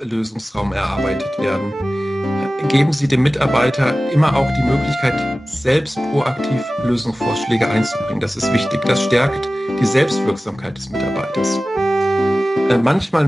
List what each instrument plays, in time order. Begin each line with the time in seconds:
0.54 upright bass C2
0.97 steel-string acoustic guitar G3 C4 D4 G4, accordion E5
1.20 accordion D5
1.38 steel-string acoustic guitar G3 C4 D4 G4, accordion C5
1.72 accordion A4
1.80 upright bass G2, accordion G4
2.24 steel-string acoustic guitar G3 C4 D4 G4
2.63 steel-string acoustic guitar G3 C4 D4 G4
3.02 upright bass C2
3.44 steel-string acoustic guitar A3 C4 D4 F4, accordion E5
3.71 accordion D5
3.85 steel-string acoustic guitar A3 C4 D4 F4
3.89 accordion C5
4.21 accordion E5
4.27 upright bass C2
4.31 accordion F5
4.67 steel-string acoustic guitar A3 C4 D4 F4
5.11 upright bass C2, steel-string acoustic guitar A3 C4 D4 F4
5.34 upright bass D2
5.53 upright bass D2
5.96 steel-string acoustic guitar A3 C4 D4 F4, accordion G5
6.19 accordion F5
6.38 steel-string acoustic guitar A3 C4 D4 F4, accordion E5
6.69 accordion D5
6.78 upright bass A1
7.20 steel-string acoustic guitar A3 C4 D4 F4, accordion A5
7.42 accordion G5
7.60 steel-string acoustic guitar A3 C4 D4 F4, accordion F5
7.92 accordion D5
8.00 upright bass G1
8.42 steel-string acoustic guitar G3 B3 D4 G4, accordion E5
8.66 accordion D5
8.84 steel-string acoustic guitar G3 B3 D4 G4, accordion D5
9.26 upright bass D2, accordion G4
9.68 steel-string acoustic guitar G3 B3 D4 G4
10.11 steel-string acoustic guitar G3 B3 D4 G4
10.53 upright bass C2
10.94 steel-string acoustic guitar G3 C4 E4 G4, accordion E5
11.15 accordion D5
11.33 steel-string acoustic guitar G3 C4, accordion C5
11.37 steel-string acoustic guitar E4 G4
11.65 accordion A4
11.76 upright bass G2, accordion G4
12.18 steel-string acoustic guitar G3 C4 E4 G4
12.56 steel-string acoustic guitar G3 C4 E4 G4
12.99 upright bass F2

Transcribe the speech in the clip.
Lösungsraum erarbeitet werden. Geben Sie dem Mitarbeiter immer auch die Möglichkeit, selbst proaktiv Lösungsvorschläge einzubringen. Das ist wichtig. Das stärkt die Selbstwirksamkeit des Mitarbeiters. Äh, manchmal